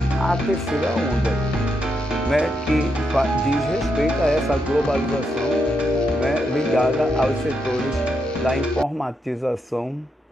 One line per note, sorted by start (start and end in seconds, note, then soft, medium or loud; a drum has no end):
0.00 0.36 C2 medium
0.10 0.31 A#3 medium
0.10 0.31 C#4 medium
0.10 0.31 E4 medium
0.10 0.31 G4 medium
0.10 0.52 E5 medium
0.10 high bongo medium
0.10 high conga soft
0.10 high timbale medium
0.10 long guiro medium
0.10 maracas medium
0.25 high bongo soft
0.25 high conga soft
0.25 maracas soft
0.38 1.05 F2 medium
0.38 0.59 A#3 medium
0.38 0.59 C#4 medium
0.38 0.60 E4 medium
0.38 0.60 G4 medium
0.38 high bongo medium
0.38 low bongo medium
0.38 high conga medium
0.38 high timbale medium
0.38 short guiro medium
0.38 claves medium
0.38 maracas soft
0.53 high bongo soft
0.53 short guiro medium
0.53 maracas medium
0.67 0.87 A#3 loud
0.67 0.88 D#4 medium
0.67 0.88 G4 medium
0.67 0.88 G#4 loud
0.67 high bongo medium
0.67 high conga soft
0.67 high timbale medium
0.67 long guiro medium
0.67 maracas medium
0.81 high bongo soft
0.81 high conga soft
0.81 high timbale loud
0.81 claves medium
0.81 maracas soft
0.95 1.16 A#3 medium
0.95 1.16 D#4 medium
0.95 1.17 G4 medium
0.95 1.17 G#4 loud
0.95 high bongo medium
0.95 high conga loud
0.95 high timbale medium
0.95 short guiro medium
0.95 maracas soft
1.10 1.50 C2 medium
1.10 short guiro medium
1.10 maracas medium
1.24 1.45 A#3 medium
1.24 1.45 D#4 medium
1.24 1.45 G4 medium
1.24 1.46 G#4 loud
1.24 high bongo medium
1.24 high conga soft
1.24 low conga medium
1.24 high timbale medium
1.24 claves medium
1.24 maracas medium
1.39 high bongo soft
1.39 maracas soft
1.53 2.19 G#1 medium
1.53 1.73 A#3 medium
1.53 1.74 D#4 medium
1.53 1.74 G4 medium
1.53 1.74 G#4 medium
1.53 high bongo medium
1.53 low bongo medium
1.53 high conga medium
1.53 high timbale medium
1.53 low timbale medium
1.53 short guiro medium
1.53 maracas soft
1.67 high bongo soft
1.67 high timbale medium
1.67 short guiro medium
1.67 maracas medium
1.81 2.02 C4 loud
1.81 2.02 D#4 medium
1.81 2.02 F#4 medium
1.81 2.02 A4 loud
1.81 high bongo medium
1.81 high conga soft
1.81 high timbale loud
1.81 long guiro medium
1.81 claves medium
1.81 maracas medium
1.96 high conga soft
1.96 maracas soft
2.09 2.30 C4 loud
2.09 2.30 D#4 loud
2.09 2.30 F#4 medium
2.09 2.31 A4 loud
2.09 high bongo medium
2.09 high conga medium
2.09 high timbale medium
2.09 short guiro medium
2.09 claves medium
2.09 maracas soft
2.25 2.51 D#2 medium
2.25 high bongo soft
2.25 short guiro medium
2.25 maracas medium
2.38 2.59 C4 medium
2.38 2.59 D#4 medium
2.38 2.59 F#4 medium
2.38 2.60 A4 medium
2.38 high bongo medium
2.38 high conga soft
2.38 high timbale medium
2.38 long guiro medium
2.38 maracas medium
2.53 2.66 D#2 medium
2.53 high bongo soft
2.53 high conga soft
2.53 maracas soft
2.66 3.33 C#2 medium
2.66 2.87 C4 medium
2.66 2.87 D#4 medium
2.66 2.87 F#4 medium
2.66 2.88 A4 medium
2.66 high bongo medium
2.66 low bongo medium
2.66 high conga medium
2.66 high timbale medium
2.66 short guiro medium
2.66 claves medium
2.66 maracas soft
2.81 high bongo soft
2.81 short guiro medium
2.81 maracas medium
2.95 3.15 B3 loud
2.95 3.16 D#4 medium
2.95 3.16 E4 medium
2.95 3.16 G#4 loud
2.95 high bongo medium
2.95 high conga soft
2.95 high timbale medium
2.95 long guiro medium
2.95 maracas medium
3.09 high bongo soft
3.09 high conga soft
3.09 high timbale medium
3.09 claves medium
3.09 maracas soft
3.23 3.44 B3 medium
3.23 3.44 D#4 medium
3.23 3.44 E4 medium
3.23 3.45 G#4 medium
3.23 3.52 G#5 loud
3.23 high bongo medium
3.23 high conga loud
3.23 high timbale medium
3.23 short guiro medium
3.23 maracas soft
3.38 3.78 G#1 medium
3.38 high conga soft
3.38 short guiro medium
3.38 maracas medium
3.52 3.72 B3 medium
3.52 3.73 D#4 medium
3.52 3.73 E4 medium
3.52 3.73 G#4 medium
3.52 3.80 E5 medium
3.52 high bongo medium
3.52 high conga soft
3.52 low conga medium
3.52 high timbale loud
3.52 claves medium
3.52 maracas medium
3.67 high bongo soft
3.67 high conga soft
3.67 low conga medium
3.67 maracas soft
3.80 4.47 A#1 medium
3.80 4.01 B3 medium
3.80 4.01 D#4 medium
3.80 4.01 E4 medium
3.80 4.01 G#4 medium
3.80 4.12 E5 medium
3.80 high bongo medium
3.80 low bongo medium
3.80 high conga medium
3.80 high timbale medium
3.80 short guiro medium
3.80 maracas soft
3.95 high bongo soft
3.95 high conga medium
3.95 high timbale medium
3.95 short guiro medium
3.95 maracas medium
4.09 4.29 C4 medium
4.09 4.30 C#4 medium
4.09 4.30 F4 medium
4.09 4.30 G#4 medium
4.09 4.63 C#5 medium
4.09 high bongo medium
4.09 high conga soft
4.09 high timbale loud
4.09 long guiro medium
4.09 claves medium
4.09 maracas medium
4.23 high conga soft
4.23 maracas soft
4.37 4.58 C4 medium
4.37 4.58 C#4 medium
4.37 4.58 F4 medium
4.37 4.58 G#4 medium
4.37 high bongo medium
4.37 high conga loud
4.37 high timbale medium
4.37 short guiro medium
4.37 claves medium
4.37 maracas soft
4.52 4.78 D#2 medium
4.52 high bongo soft
4.52 high conga soft
4.52 high timbale medium
4.52 short guiro medium
4.52 maracas medium
4.65 4.86 C4 medium
4.65 4.86 C#4 medium
4.65 4.86 F4 medium
4.65 4.87 G4 loud
4.65 high bongo medium
4.65 high conga soft
4.65 long guiro medium
4.65 maracas medium
4.80 4.94 C#2 medium
4.80 high conga soft
4.80 low timbale medium
4.80 maracas soft
4.85 low bongo medium
4.93 5.60 D#2 medium
4.93 5.14 C4 medium
4.93 5.14 C#4 medium
4.93 5.15 F4 medium
4.93 5.15 G4 medium
4.93 low bongo medium
4.93 high conga medium
4.93 low timbale medium
4.93 short guiro medium
4.93 claves medium
4.93 maracas soft
5.04 low bongo medium
5.08 high conga soft
5.08 low timbale loud
5.08 short guiro medium
5.08 maracas medium
5.13 low bongo medium
5.22 5.43 A#3 medium
5.22 5.43 D4 medium
5.22 5.38 D#4 medium
5.22 5.43 F4 medium
5.22 5.43 G4 medium
5.22 5.37 G4 medium
5.22 5.38 A#4 medium
5.22 5.38 D#5 medium
5.22 high bongo medium
5.22 high conga soft
5.22 high timbale medium
5.22 long guiro medium
5.22 maracas medium
5.37 5.52 D4 medium
5.37 5.51 G4 medium
5.37 5.51 A#4 medium
5.37 5.52 D5 medium
5.37 high bongo soft
5.37 high conga soft
5.37 high timbale medium
5.37 claves medium
5.37 maracas soft
5.51 5.91 A#3 medium
5.51 5.91 D4 medium
5.51 5.66 D#4 medium
5.51 5.92 F4 medium
5.51 5.65 G4 medium
5.51 5.92 G4 medium
5.51 5.66 A#4 medium
5.51 5.66 D#5 medium
5.51 high bongo medium
5.51 high conga medium
5.51 high timbale medium
5.51 short guiro medium
5.51 maracas soft
5.65 6.05 A#1 medium
5.65 5.93 D4 medium
5.65 5.93 G4 medium
5.65 5.93 A#4 medium
5.65 5.92 D5 medium
5.65 high conga soft
5.65 short guiro medium
5.65 maracas medium
5.79 high bongo medium
5.79 high conga soft
5.79 low conga medium
5.79 high timbale medium
5.79 long guiro medium
5.79 claves medium
5.79 maracas medium
5.94 6.21 F4 medium
5.94 6.21 A#4 medium
5.94 6.21 D5 medium
5.94 6.21 F5 medium
5.94 high bongo soft
5.94 high conga soft
5.94 low conga medium
5.94 maracas soft
6.08 6.74 D#2 medium
6.08 6.23 A#3 medium
6.08 6.24 D4 medium
6.08 6.24 F4 medium
6.08 6.24 G4 medium
6.08 high bongo medium
6.08 low bongo medium
6.08 high conga medium
6.08 high timbale medium
6.08 short guiro medium
6.08 maracas soft
6.22 high bongo soft
6.22 high conga medium
6.22 high timbale medium
6.22 short guiro medium
6.22 maracas medium
6.29 6.37 A#3 medium
6.29 6.37 D4 medium
6.29 6.37 F4 medium
6.29 6.37 G4 medium
6.36 6.52 D#4 medium
6.36 6.52 G4 medium
6.36 6.51 A#4 medium
6.36 6.51 D#5 medium
6.36 high bongo medium
6.36 high conga soft
6.36 high timbale medium
6.36 long guiro medium
6.36 claves medium
6.36 maracas medium
6.50 6.71 A#3 medium
6.50 6.71 C#4 medium
6.50 6.66 C#4 medium
6.50 6.72 E4 medium
6.50 6.72 G4 medium
6.50 6.66 G4 medium
6.50 6.66 A#4 medium
6.50 6.66 C#5 medium
6.50 high conga soft
6.50 maracas soft
6.65 6.80 E4 medium
6.65 6.80 A#4 medium
6.65 6.80 C#5 medium
6.65 6.80 E5 medium
6.65 high bongo medium
6.65 high conga loud
6.65 high timbale medium
6.65 short guiro medium
6.65 claves medium
6.65 maracas soft
6.79 7.06 A#1 medium
6.79 6.90 A#3 medium
6.79 6.90 C#4 medium
6.79 7.07 D#4 medium
6.79 6.90 E4 medium
6.79 6.90 G4 medium
6.79 7.07 G4 medium
6.79 7.07 A#4 medium
6.79 7.07 D#5 medium
6.79 high bongo soft
6.79 short guiro medium
6.79 maracas medium
6.93 7.08 A#3 medium
6.93 7.09 C#4 medium
6.93 7.09 E4 medium
6.93 7.09 G4 medium
6.93 high bongo medium
6.93 high conga soft
6.93 high timbale medium
6.93 long guiro medium
6.93 maracas medium
7.07 7.21 A#1 medium
7.07 7.36 G4 medium
7.07 7.36 D#5 medium
7.07 7.36 E5 medium
7.07 7.35 G5 medium
7.07 high bongo soft
7.07 high conga soft
7.07 maracas soft
7.14 7.29 A#3 medium
7.14 7.30 C#4 medium
7.14 7.30 E4 medium
7.14 7.30 G4 medium
7.21 7.88 G#1 medium
7.21 high bongo medium
7.21 low bongo medium
7.21 high conga medium
7.21 high timbale medium
7.21 short guiro medium
7.21 claves medium
7.21 maracas soft
7.36 7.46 A#3 medium
7.36 7.46 C#4 medium
7.36 7.47 E4 medium
7.36 7.47 G4 medium
7.36 high bongo soft
7.36 high conga soft
7.36 short guiro medium
7.36 maracas medium
7.49 7.70 A#3 medium
7.49 7.71 C4 medium
7.49 7.71 D#4 medium
7.49 7.71 G4 medium
7.49 high bongo medium
7.49 high conga soft
7.49 high timbale medium
7.49 long guiro medium
7.49 maracas medium
7.64 high bongo soft
7.64 high conga soft
7.64 high timbale medium
7.64 claves medium
7.64 maracas soft
7.78 8.18 A#3 medium
7.78 8.19 C4 medium
7.78 8.19 D#4 medium
7.78 8.19 G4 loud
7.78 high bongo medium
7.78 high conga medium
7.78 high timbale medium
7.78 short guiro medium
7.78 maracas soft
7.92 8.32 D#2 medium
7.92 8.08 D5 medium
7.92 high conga soft
7.92 short guiro medium
7.92 maracas medium
8.06 8.22 C5 medium
8.06 high bongo medium
8.06 high conga soft
8.06 low conga medium
8.06 high timbale medium
8.06 long guiro medium
8.06 claves medium
8.06 maracas medium
8.21 8.36 A#4 medium
8.21 high bongo soft
8.21 high conga soft
8.21 maracas soft
8.34 8.83 D#2 medium
8.34 8.50 A#3 medium
8.34 8.50 C4 medium
8.34 8.50 D#4 medium
8.34 8.51 G4 medium
8.34 high bongo medium
8.34 low bongo medium
8.34 high conga medium
8.34 high timbale medium
8.34 short guiro medium
8.34 maracas soft
8.49 8.65 F4 medium
8.49 high bongo soft
8.49 high timbale medium
8.49 short guiro medium
8.49 maracas medium
8.55 8.63 A#3 medium
8.55 8.64 C4 medium
8.55 8.64 D#4 medium
8.55 8.64 G4 medium
8.63 8.83 F#4 medium
8.63 high bongo medium
8.63 high timbale loud
8.63 long guiro medium
8.63 claves medium
8.63 maracas medium
8.77 8.83 A#3 medium
8.77 8.83 C#4 medium
8.77 8.83 F4 medium
8.77 8.83 F#4 medium
8.77 high conga soft
8.77 maracas soft